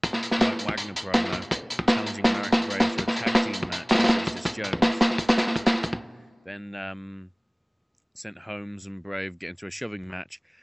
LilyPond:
\new DrumStaff \with { instrumentName = "Drums" } \drummode { \time 4/4 \tempo 4 = 163 <hh bd>16 sn16 hh16 sn16 <hh sn>8 hh16 bd16 hh8 hh8 <hh sn>16 sn16 <hh bd>16 hh16 | <hh bd>8 hh16 bd16 <hh sn>16 hh16 hh8 <hh sn>16 hh16 hh16 <hh sn>16 hh16 hh16 <hh sn>16 hh16 | <hh bd>16 sn16 hh16 sn16 <hh sn>8 hh16 bd16 hh8 <hh sn>32 <hh sn>32 <hh sn>32 <hh sn>32 <hh sn>16 sn16 <hh bd>16 hh16 | <hh bd>8 hh16 bd16 <hh sn>16 hh16 <hh sn>16 sn16 <hh bd>16 <hh sn>16 <hh sn>16 sn16 <hh bd>16 <hh sn>16 sn16 <hh bd>16 |
bd4 r4 r4 r4 | r4 r4 r4 r4 | }